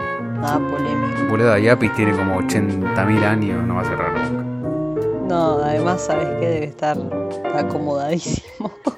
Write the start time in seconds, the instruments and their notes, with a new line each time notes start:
Already playing: grand piano F3 F4 G#4, trumpet C#5
0.18 grand piano A#2 A#3 A#4
0.37 trumpet G#4
0.51 grand piano C#3 C#4 F4, trumpet C5
0.84 grand piano A#2 A#3 A#4
1.03 trumpet C#5
1.17 grand piano C#3 C#4 F4
1.50 grand piano C3 C4 C5
1.67 grand piano C3 C4 C5
1.84 trumpet A#4
2.00 grand piano F#3 F#4 A4, trumpet A4
2.17 trumpet A#4
2.32 grand piano C3 C4 C5
2.49 grand piano F#3 F#4 A4
2.82 grand piano A#2 A#3 A#4, trumpet A#4
3.00 trumpet A4
3.14 grand piano D3 D4 F4, trumpet A#4
3.48 grand piano A#2 A#3 A#4
3.81 grand piano D3 D4 F4, trumpet A#4
3.99 trumpet A4
4.14 grand piano B2 B3 B4, trumpet A#4
4.30 grand piano B2 B3 B4
4.63 grand piano D#3 D#4 F#4
4.96 grand piano A2 A3 A4
5.12 grand piano C3 C4 D#4
5.45 grand piano A2 A3 A4
5.61 grand piano A#2 D3 A3
5.79 grand piano D4 A4 A#4 D5
6.12 grand piano F4 C5 D5 F5
6.28 grand piano A#2 D3 A3
6.94 grand piano G2 F3 B3
7.11 grand piano D4 G4 B4 D5
7.44 grand piano F4 B4 D5 F5
7.60 grand piano G2 F3 B3
8.25 grand piano C3 D#3 A#3